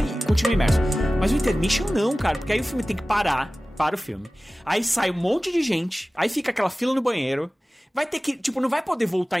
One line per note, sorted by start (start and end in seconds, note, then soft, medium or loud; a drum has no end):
0.00 0.24 D3 medium
0.00 6.72 D3 medium
0.00 0.26 A3 medium
0.00 6.72 A3 medium
0.00 0.56 B3 medium
0.00 0.27 C#4 medium
0.00 6.71 C#4 medium
0.00 0.28 F#4 medium
0.00 6.72 F#4 medium
0.21 closed hi-hat soft
0.28 kick medium
0.45 cross-stick medium
0.45 closed hi-hat soft
0.52 0.75 D1 loud
0.52 6.72 C#5 medium
0.67 0.73 D3 medium
0.67 0.74 A3 medium
0.67 0.75 C#4 medium
0.67 kick loud
0.67 closed hi-hat soft
0.71 0.95 D3 medium
0.71 0.75 F#4 medium
0.75 0.90 D1 medium
0.75 0.97 A3 medium
0.75 0.98 C#4 medium
0.75 0.99 F#4 medium
0.92 closed hi-hat soft
0.96 1.94 D1 loud
0.96 2.15 D3 medium
0.96 2.16 A3 medium
1.02 2.18 C#4 medium
1.02 2.19 F#4 medium
1.40 closed hi-hat soft
1.47 cross-stick medium
1.64 closed hi-hat soft
1.88 closed hi-hat medium
2.11 closed hi-hat soft
2.19 2.44 D1 medium
2.19 kick loud
2.35 cross-stick medium
2.35 closed hi-hat soft
2.43 2.89 A1 medium
2.58 2.64 D3 medium
2.58 2.65 A3 medium
2.58 2.65 C#4 medium
2.58 2.66 F#4 medium
2.58 kick medium
2.58 closed hi-hat soft
2.66 2.85 D3 medium
2.66 2.88 A3 medium
2.66 2.89 C#4 medium
2.66 2.90 F#4 medium
2.83 closed hi-hat soft
2.87 3.84 D1 medium
2.87 4.06 D3 medium
2.87 4.07 A3 medium
2.87 kick loud
2.92 4.08 C#4 medium
2.92 4.10 F#4 medium
3.30 closed hi-hat medium
3.38 cross-stick medium
3.54 closed hi-hat soft
3.77 closed hi-hat soft
4.01 closed hi-hat soft
4.09 kick medium
4.25 cross-stick medium
4.25 closed hi-hat soft
4.33 4.55 D1 medium
4.47 4.53 D3 medium
4.47 4.54 A3 medium
4.47 4.55 C#4 medium
4.47 kick medium
4.47 closed hi-hat soft
4.51 4.75 D3 medium
4.51 4.56 F#4 medium
4.56 4.71 D1 medium
4.56 4.78 A3 medium
4.56 4.79 C#4 medium
4.56 4.79 F#4 medium
4.73 closed hi-hat soft
4.77 5.75 D1 loud
4.77 5.96 D3 medium
4.77 5.97 A3 medium
4.82 5.98 C#4 medium
4.82 6.00 F#4 medium
4.97 closed hi-hat soft
5.20 closed hi-hat medium
5.28 cross-stick medium
5.44 closed hi-hat soft
5.68 closed hi-hat medium
5.92 closed hi-hat soft
6.00 6.25 D1 medium
6.00 kick medium
6.16 cross-stick medium
6.16 closed hi-hat soft
6.24 6.49 F#1 medium
6.37 6.68 D3 medium
6.37 6.69 A3 medium
6.37 6.69 C#4 medium
6.37 kick medium
6.37 closed hi-hat soft
6.42 6.70 F#4 medium
6.48 6.62 A1 medium
6.63 closed hi-hat soft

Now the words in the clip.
e continua imerso. Mas o intermission não, cara, porque aí o filme tem que parar. Para o filme. Aí sai um monte de gente. Aí fica aquela fila no banheiro. Vai ter que, tipo, não vai poder voltar